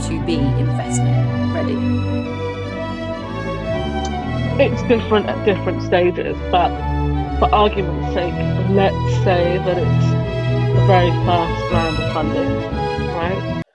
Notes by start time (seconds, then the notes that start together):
Already playing: A1 A2 F#4 A5
0.03 C4 D4
0.27 B1 B2 B3 D4 B4 G5
0.53 B3 D4
0.65 D5
0.76 B1 B2 B3 D4 F#5
1.02 B3 D4
1.15 E5
1.26 G1 G2 B3 D4 D5 B5
1.51 B3 D4
1.65 C5
1.76 G1 G2 B3 D4 B4 E6
2.01 B3 D4
2.26 G1 G2 B3 E4 B4 D6
2.64 D5
2.76 E5 B5
3.14 D5
3.24 A1 A2 A3 G4 C#5 A5
3.63 E5
3.73 D2 F#4 G5 B5
4.12 F#5
4.23 E1 E2 C#4 E5 C#6
4.49 B4
4.72 F#1 F#2 D4 A4 D6
5.12 F#4
5.24 A1 A2 A3 C#4 E4 C#6
5.76 C#4
6.02 E4
6.26 D2 D3 D4 B4 D5
6.65 F#4 F#5
6.77 D2 D3 A4 A5
7.15 G4 G5
7.26 C#2 C#3 F#4 A4 F#5
7.64 E4 E5
7.76 D2 D3 D4 B4 D5
8.02 F#4 F#5
8.26 E1 E2 E4 E5
8.64 G4 G5
8.75 E1 E2 B4 B5
9.13 A4 A5
9.24 D#2 G4 G5
9.63 F#4 F#5
9.74 E1 E2 E4 A4 E5
10.24 B1 B2 E4 G#4 E5
10.48 B1 B2
10.61 G#4 G#5
10.73 B1 B2 E4 B4 B5
10.98 B1 B2
11.10 G#4 G#5
11.22 A1 A2 A4 C#5 A5
11.48 A1 A2
11.59 C#5 C#6
11.72 A1 A2 B4 E5 E6
11.97 A1 A2
12.09 C#5 C#6
12.21 A1 A2 C#4 A4 C#5
12.47 A1 A2
12.60 E4 E5
12.72 D2 G#4 B4 G#5
12.97 D2
13.11 F#4 F#5
13.23 E1 E2 E4 C#5 E5
13.49 E1 E2